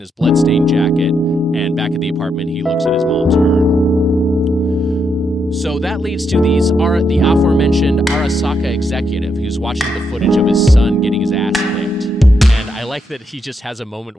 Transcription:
0.21 E3 B3 C#4
0.27 D#4 G#4
2.66 B4 E5
2.85 F#4 B4
3.09 D#4 G#4
3.25 D#2 F#3 B3
3.29 C#4 D#4 A4
6.32 D#2 G3 A#3 D4 F4 A4
7.16 D2 F#3 A3
7.21 C#4 E4 G#4
8.07 finger snap
9.81 finger snap
10.21 F#3 G#3 B3
10.26 D#4 G#4
10.68 kick
11.55 finger snap
12.22 kick
12.41 kick, snare

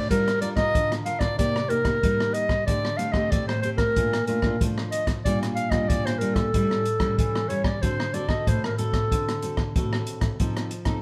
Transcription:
0.10 G3 D4 F4 A#4, kick, closed hi-hat
0.28 cross-stick, closed hi-hat
0.41 D4 F4 A#4 D5, closed hi-hat
0.56 F4 A#4 D#5, kick, cross-stick, closed hi-hat
0.75 D3, kick, closed hi-hat
0.92 cross-stick, closed hi-hat
1.05 D4 F4 A#4 F5, closed hi-hat
1.20 D5, kick, cross-stick, closed hi-hat
1.38 C3 A#3 D#4 G4 D5, kick, closed hi-hat
1.56 cross-stick
1.69 A#3 D#4 G4 A#4, closed hi-hat
1.84 A#3 D#4 G4, kick, cross-stick, closed hi-hat
2.03 G3 A#3 D#4 G4, kick, closed hi-hat
2.20 cross-stick
2.34 D#5, closed hi-hat
2.49 kick, cross-stick
2.66 D3 A3 C4 G4 D5, kick, closed hi-hat
2.85 cross-stick
2.97 A3 C4 G4 F5, closed hi-hat
3.12 A3 C4 G4 D#5, kick, cross-stick
3.31 A2 D5, kick, closed hi-hat
3.48 C5, cross-stick
3.62 A3 C4 G4 C5, closed hi-hat
3.77 A#4, kick, cross-stick, closed hi-hat
3.96 A#2 A3 D4 F4, kick, closed hi-hat
4.13 cross-stick, closed hi-hat
4.27 A3 D4 F4 A#4, closed hi-hat
4.42 A3 D4 F4, kick, cross-stick
4.60 F3 A3 D4 F4, kick, closed hi-hat
4.78 cross-stick
4.91 D#5, closed hi-hat
5.07 kick, cross-stick, closed hi-hat
5.25 A#2 G3 D4 F4 D5, kick, closed hi-hat
5.43 cross-stick, closed hi-hat
5.55 F5, closed hi-hat
5.70 G3 D4 F4 D#5, kick, cross-stick, closed hi-hat
5.88 A#2 D5, kick, closed hi-hat
6.06 C5, cross-stick, closed hi-hat
6.19 G3 D4 F4 A#4, closed hi-hat
6.34 A4, kick, cross-stick, closed hi-hat
6.54 A2 G3 C#4 E4, kick, closed hi-hat
6.71 cross-stick
6.85 closed hi-hat
7.00 G3 C#4 E4, kick, cross-stick, closed hi-hat
7.18 E3 A4, kick, closed hi-hat
7.35 cross-stick
7.49 G3 C#4 E4 C#5, closed hi-hat
7.64 D5, kick, cross-stick
7.82 D3 C4 F#4 A4 C5, kick, closed hi-hat
8.00 cross-stick
8.13 C4 F#4 A4 D5, closed hi-hat
8.29 C4 F#4 A4 D#5, kick, cross-stick
8.47 A2 C5, kick, closed hi-hat
8.64 A#4, cross-stick
8.78 C4 F#4 A4, closed hi-hat
8.93 kick, cross-stick, closed hi-hat
9.12 D3, kick, closed hi-hat
9.29 cross-stick, closed hi-hat
9.42 C4 F#4 A4, closed hi-hat
9.57 kick, cross-stick
9.76 A2 C4 F#4 A4, kick, closed hi-hat
9.93 cross-stick
10.07 closed hi-hat
10.21 kick, cross-stick, closed hi-hat
10.40 F3 C4 D#4 A4, kick, closed hi-hat
10.57 cross-stick, closed hi-hat
10.71 closed hi-hat
10.85 C4 D#4 A4, kick, cross-stick, closed hi-hat

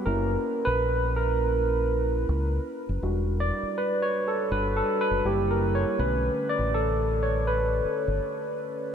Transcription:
0.06 F#1 A#3 C#4 E4 A#4
0.65 A#1 B4
1.16 A#4
2.29 C#2
2.89 F#1
3.03 E1 G3 D4 F#4
3.40 D5
3.63 muted fingered electric bass stroke
3.78 B4
4.02 C#5
4.28 A4
4.51 G1 G3 D4 F#4 B4
4.77 A4
5.01 B4
5.11 F#1
5.25 F#1 G3 A#3 E4 G4
5.51 A#4
5.75 C#5
5.98 B1 D3 A3 C#4 B4
6.49 D5
6.59 A1
6.74 A4
7.23 C#5
7.47 B4
7.85 muted fingered electric bass stroke
8.08 G1

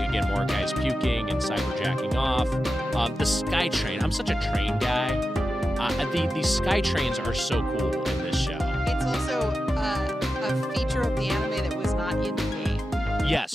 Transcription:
Already playing: C3 D#3 G3 C4 D#4 G4 F5
0.09 C2
0.22 D#4, kick, closed hi-hat
0.36 C3 G4, closed hi-hat
0.49 C2 D5 D#5, snare, closed hi-hat
0.63 G5
0.76 C2 D#4, closed hi-hat
0.90 D#5, closed hi-hat
1.03 C2 C4 D5, kick, closed hi-hat
1.17 C4
1.30 C2 D#4, closed hi-hat
1.44 G4, closed hi-hat
1.57 C2 C5, snare, closed hi-hat
1.71 G5
1.84 C3 G5, closed hi-hat
1.98 D5, closed hi-hat
2.11 C4 C5, kick, closed hi-hat
2.25 C2
2.38 D#4, kick, closed hi-hat
2.52 C3 G4, closed hi-hat
2.65 C2 C5 D5, snare, closed hi-hat
2.79 G5
2.93 C2 D#4, closed hi-hat
3.06 D#5, closed hi-hat
3.20 G#1 G#3 C4 D#4 G#4 C5, kick, closed hi-hat
3.33 G#3
3.47 G#1 D#4, closed hi-hat
3.60 G#4, closed hi-hat
3.74 G#1, snare, closed hi-hat
3.87 G#6
4.01 G#2 G#6, kick, closed hi-hat
4.14 C6, closed hi-hat
4.28 G#3 F5, kick, closed hi-hat
4.41 G#1
4.55 D#4, kick, closed hi-hat
4.68 G#2 G#4, closed hi-hat
4.81 G#1 D#5 C6, snare, closed hi-hat
4.96 G#6
5.09 G#1 D#4, closed hi-hat
5.22 D#6, closed hi-hat
5.36 F1 G#3 C4 F4 G4 D5, kick, closed hi-hat
5.50 G#3
5.63 F1 F4, kick, closed hi-hat
5.76 G4, closed hi-hat
5.90 F1 C5, snare, closed hi-hat
6.04 G5
6.17 F2 G5, closed hi-hat
6.30 C5, closed hi-hat
6.44 G#3 C5, kick, closed hi-hat
6.57 F1
6.71 F4, kick, closed hi-hat
6.84 F2 G4, closed hi-hat
6.98 F1 C5, snare, closed hi-hat
7.12 G5
7.25 F1 F4, closed hi-hat
7.39 F5, closed hi-hat
7.52 C2 C3 D#3 C4 D#4 G4 C5, kick, closed hi-hat
7.66 C4
7.79 C2 D#4, closed hi-hat
7.93 G4, closed hi-hat
8.06 C2, snare, closed hi-hat
8.20 G5
8.33 C3 G5, kick, closed hi-hat
8.47 D5, closed hi-hat
8.60 C4 F5, kick, closed hi-hat
8.74 C2
8.87 D#4, kick, closed hi-hat
9.01 C3 G4, closed hi-hat
9.14 C2 D5 D#5, snare, closed hi-hat
9.28 G5
9.41 C2 D#4, closed hi-hat
9.55 D#5, closed hi-hat
9.68 C2 C4 D5, kick, closed hi-hat
9.82 C4
9.95 C2 D#4, closed hi-hat
10.09 G4, closed hi-hat
10.22 C2 C5, snare, closed hi-hat
10.36 G5
10.49 C3 G5, closed hi-hat
10.63 D5, closed hi-hat
10.69 D5
10.76 C4 C5, kick, closed hi-hat
10.90 C2
11.03 D#4, kick, closed hi-hat
11.17 C3 G4, closed hi-hat
11.30 C2 C5 D5, snare, closed hi-hat
11.44 G5
11.57 C2 D#4, closed hi-hat
11.71 D#5, closed hi-hat
11.84 G#1 G#3 C4 D#4 G#4 C5, kick, closed hi-hat
11.98 G#3
12.11 G#1 D#4, closed hi-hat
12.25 G#4, closed hi-hat
12.38 G#1, snare, closed hi-hat
12.52 G#6
12.66 G#2 G#6, kick, closed hi-hat
12.79 C6, closed hi-hat
12.92 G#3 F5, kick, closed hi-hat
13.06 G#1
13.19 D#4, kick, closed hi-hat
13.33 G#2 G#4, closed hi-hat

